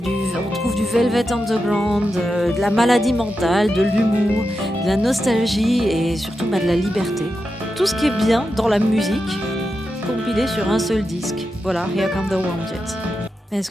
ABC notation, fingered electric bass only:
X:1
M:4/4
L:1/8
Q:1/4=198
K:Dm
V:1 name="Fingered electric bass" clef=bass
C,,4 G,,2 G,,2 | D,,4 A,,,2 A,,,2 | D,,4 A,,,2 A,,,2 | C,,4 G,,2 G,,2 |
C,,4 G,, G,, E,, D,, | D,,4 A,,,2 D,,2 | A,,,4 E,,2 A,,,2 | C,,4 G,,2 C,,2 |
D,,4 A,,,2 D,,2 | D,,4 A,,,2 D,,2 | A,,,4 E,,2 B,,,2 |]